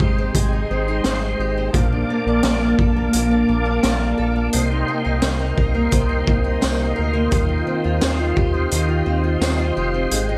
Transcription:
Already playing: D#3 G#3 C4 D#4 D#5 G5 C6
0.00 G#1 G4, kick
0.18 C4
0.35 G#1 G#3, kick, closed hi-hat
0.53 D#4
0.70 G#1 C4
0.88 D#4
1.04 G#1 C4, snare, closed hi-hat
1.22 D#4
1.39 G#1 G4
1.57 C4
1.73 A#1 A#2 A#3 F5 A5 D6, kick, closed hi-hat
1.92 D4
2.10 A#3
2.26 A#1 D4
2.43 A#1 A#3, snare, closed hi-hat
2.61 D4
2.79 A#1 A4, kick
2.96 A#3
3.13 A#1 A#2, closed hi-hat
3.31 D4
3.48 A#1 A#3
3.65 D4
3.83 A#1 A#3, snare, closed hi-hat
4.00 D4
4.18 A#1 A4
4.36 A#3
4.53 C2 C3 D#5 G5 C6, closed hi-hat
4.71 D#4
4.88 A#3
5.05 C2 D#4
5.22 C2 A#3, snare, closed hi-hat, tambourine
5.39 D#4
5.57 C2 A#4, kick
5.75 A#3
5.91 C2 C3, kick, closed hi-hat
6.09 D#4
6.27 C2 A#3, kick
6.44 D#4
6.61 C2 A#3, snare, closed hi-hat, tambourine
6.79 D#4
6.96 D2 A#4
7.13 A#3
7.31 D#2 D#3 F4 C6, kick, closed hi-hat
7.49 F4
7.67 C4
7.84 D#2 F4
8.01 D#2 C4, snare, closed hi-hat, tambourine
8.19 F4
8.36 D#2 G4, kick
8.54 C4
8.71 D#2 D#3, closed hi-hat
8.89 F4
9.06 D#2 C4
9.24 F4
9.41 D#2 C4, snare, closed hi-hat, tambourine
9.59 F4
9.77 F1 G4
9.94 C4
10.10 G#1 G#3, closed hi-hat
10.29 D#4

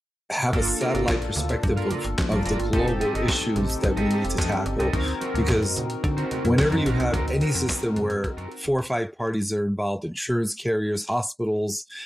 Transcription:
0.53 G1 A#3 D4 F4 A4 A#4 D5, kick, closed hi-hat, muted conga
0.67 muted clean electric guitar stroke, closed hi-hat
0.81 F4 A#4 D5, closed hi-hat
0.94 G1 F4 A#4 D5, closed hi-hat
1.08 A#1, kick, snare, clap, closed hi-hat, high conga
1.22 muted clean electric guitar stroke, closed hi-hat
1.35 D2, closed hi-hat, low conga
1.49 muted clean electric guitar stroke, closed hi-hat
1.63 G2, muted clean electric guitar stroke, kick, closed hi-hat, muted conga
1.77 F4 A#4 F5, closed hi-hat
1.90 F4 A#4 D5, closed hi-hat, low conga
2.04 G1, muted clean electric guitar stroke, closed hi-hat
2.18 muted clean electric guitar stroke, kick, snare, clap, closed hi-hat, high conga
2.32 A#1 F4 A#4 D5, closed hi-hat, high conga
2.45 F1 F4 A#4 D5, closed hi-hat
2.59 G1, muted clean electric guitar stroke, closed hi-hat
2.73 F1 C4 D#4 G4 A4 D#5, kick, closed hi-hat, muted conga
2.87 muted clean electric guitar stroke, closed hi-hat
3.00 G4 A4 D#5, closed hi-hat, muted conga
3.14 G1 G4 A4 D#5, closed hi-hat
3.28 muted clean electric guitar stroke, kick, snare, clap, closed hi-hat, high conga
3.42 muted clean electric guitar stroke, closed hi-hat
3.56 A1, closed hi-hat, low conga
3.69 muted clean electric guitar stroke, closed hi-hat
3.83 muted clean electric guitar stroke, kick, closed hi-hat, muted conga
3.97 A1 G4 A4 D#5, closed hi-hat
4.11 G4 A4 D#5, closed hi-hat
4.24 F1, muted clean electric guitar stroke, closed hi-hat
4.38 F2 G4 A4 D#5, kick, snare, clap, closed hi-hat, high conga
4.52 muted clean electric guitar stroke, closed hi-hat, high conga
4.66 G1, muted clean electric guitar stroke, closed hi-hat
4.79 C2 G4 A4 D#5, closed hi-hat
4.93 D2 C4 D#4 F#4 A#4, kick, closed hi-hat, muted conga
5.07 muted clean electric guitar stroke, closed hi-hat
5.21 C4 F#4 A#4, closed hi-hat, muted conga
5.34 D2 C4 F#4 A#4, closed hi-hat
5.48 F#2, muted clean electric guitar stroke, kick, snare, clap, closed hi-hat, high conga
5.62 muted clean electric guitar stroke, closed hi-hat
5.76 A#2, closed hi-hat, low conga
5.90 muted clean electric guitar stroke, closed hi-hat
6.03 D3, muted clean electric guitar stroke, kick, closed hi-hat, muted conga
6.17 C4 F#4 C5, closed hi-hat
6.31 C4 F#4 A#4, closed hi-hat, low conga
6.44 F2, muted clean electric guitar stroke, closed hi-hat
6.58 muted clean electric guitar stroke, kick, snare, clap, closed hi-hat, high conga
6.72 F#2 C4 F#4 A#4, closed hi-hat, high conga
6.86 A#1 C4 F#4 A#4, closed hi-hat
7.00 C2, muted clean electric guitar stroke, closed hi-hat
7.13 D2 C4 F#4 A#4, kick, closed hi-hat, muted conga
7.27 muted clean electric guitar stroke, closed hi-hat
7.41 C4 F#4 A#4, closed hi-hat
7.55 F2 C4 F#4 A#4, closed hi-hat
7.68 muted clean electric guitar stroke, kick, snare, clap, closed hi-hat, high conga
7.82 muted clean electric guitar stroke, closed hi-hat
7.96 F#2, closed hi-hat, low conga
8.09 muted clean electric guitar stroke, closed hi-hat
8.23 muted clean electric guitar stroke, kick, closed hi-hat, muted conga
8.37 F#2 C4 F#4 A#4, closed hi-hat
8.51 C4 F#4 A#4, closed hi-hat
8.65 D2, muted clean electric guitar stroke, closed hi-hat
8.79 D3 C4 F#4 A#4, kick, snare, clap, closed hi-hat, high conga
8.92 muted clean electric guitar stroke, closed hi-hat, high conga
9.06 F2, muted clean electric guitar stroke, open hi-hat
9.20 C2 C4 F#4 A#4, closed hi-hat

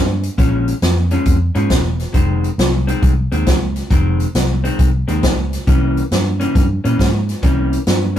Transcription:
Already playing: G2
0.23 closed hi-hat
0.38 A#1 A#2 F3 G#3 C#4, kick, closed hi-hat
0.68 closed hi-hat
0.82 F2, snare, closed hi-hat
1.11 A#2 F3 G#3 C#4, closed hi-hat
1.25 F2, kick, closed hi-hat
1.55 G#2 A#2 F3 G#3 C#4, closed hi-hat
1.70 E1, kick, snare, closed hi-hat
1.99 snare, closed hi-hat
2.13 F1 F2 D#3 G#3 C4, kick, closed hi-hat
2.44 closed hi-hat
2.58 C2, snare, closed hi-hat
2.87 F2 D#3 G#3 C4, closed hi-hat
3.02 C2, kick, closed hi-hat
3.32 D#2 F2 D#3 G#3 C4, closed hi-hat
3.46 C#2, kick, snare, closed hi-hat
3.76 snare, closed hi-hat
3.90 F1 F2 D#3 G#3 C4, kick, closed hi-hat
4.20 closed hi-hat
4.35 C2, snare, closed hi-hat
4.64 F2 D#3 G#3 C4, closed hi-hat
4.79 C2, kick, closed hi-hat
5.08 D#2 F2 D#3 G#3 C4, closed hi-hat
5.23 C#2, kick, snare, closed hi-hat
5.53 snare, closed hi-hat
5.67 C2 C3 E3 A#3 C#4, kick, closed hi-hat
5.97 closed hi-hat
6.11 G2, snare, closed hi-hat
6.40 C3 E3 A#3 C#4, closed hi-hat
6.55 G2, kick, closed hi-hat
6.84 A#2 C3 E3 A#3 C#4, closed hi-hat
6.99 G#2, kick, snare, closed hi-hat
7.29 snare, closed hi-hat
7.43 C2 C3 E3 A#3 C#4, kick, closed hi-hat
7.73 closed hi-hat
7.87 G2, snare, closed hi-hat

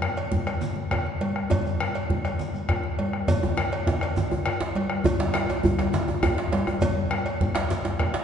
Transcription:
0.02 bombo rim, high conga
0.17 bombo rim, cowbell, djembe slap, shekere
0.32 bombo low, high conga, djembe tone, djembe bass, shekere
0.47 bombo rim, cowbell, djembe slap, shekere
0.61 djembe slap, low conga, shekere
0.76 bombo rim, high conga
0.91 bombo rim, bombo low, cowbell, high conga, djembe tone, djembe bass
1.06 djembe slap, high conga
1.21 cowbell, high conga
1.36 bombo rim
1.50 bombo low, cowbell, djembe slap, djembe tone, high conga, djembe bass, low conga, shekere
1.66 high conga, shekere
1.80 bombo rim, high conga
1.95 bombo rim, cowbell, djembe slap, shekere
2.10 bombo low, djembe tone, high conga, djembe bass
2.25 bombo rim, cowbell, shekere
2.39 djembe slap, high conga, low conga, shekere
2.54 bombo rim, djembe slap, high conga, shekere
2.69 bombo rim, bombo low, cowbell, djembe tone, high conga, djembe bass
2.84 bombo rim, djembe slap
2.99 bombo rim, cowbell, high conga
3.13 bombo rim, djembe slap
3.28 bombo low, cowbell, djembe slap, djembe tone, high conga, djembe bass, low conga, shekere
3.43 djembe tone, high conga
3.57 bombo rim, djembe tone, high conga
3.72 bombo rim, cowbell, djembe slap, shekere
3.87 bombo low, djembe slap, djembe tone, djembe bass, shekere
4.01 bombo rim, cowbell, djembe slap, shekere
4.16 djembe slap, djembe tone, low conga, shekere
4.31 bombo rim, high conga, djembe tone
4.46 bombo rim, cowbell, high conga, djembe tone, djembe bass
4.60 djembe slap, high conga
4.76 cowbell, high conga
4.90 bombo rim
5.04 bombo low, cowbell, djembe slap, high conga, djembe tone, low conga, djembe bass, shekere
5.19 djembe slap, high conga
5.34 bombo rim, djembe slap, high conga
5.49 bombo rim, cowbell, djembe slap, djembe tone, shekere
5.63 bombo low, high conga, djembe tone, djembe bass, shekere
5.78 bombo rim, cowbell, djembe slap, shekere
5.93 djembe slap, low conga, shekere
6.08 bombo rim, high conga, djembe tone
6.23 bombo rim, bombo low, cowbell, djembe tone, high conga, djembe bass
6.38 djembe slap, high conga
6.52 cowbell, djembe slap, high conga
6.67 bombo rim, djembe tone
6.81 bombo low, cowbell, djembe slap, djembe tone, high conga, djembe bass, low conga, shekere
6.97 high conga
7.11 bombo rim, high conga
7.26 bombo rim, cowbell, djembe slap, shekere
7.41 bombo low, djembe tone, high conga, djembe bass, shekere
7.55 bombo rim, cowbell, djembe slap, shekere
7.70 djembe slap, low conga, shekere
7.85 bombo rim, djembe slap, high conga
7.99 bombo rim, bombo low, cowbell, high conga, djembe tone, djembe bass
8.14 djembe slap, high conga

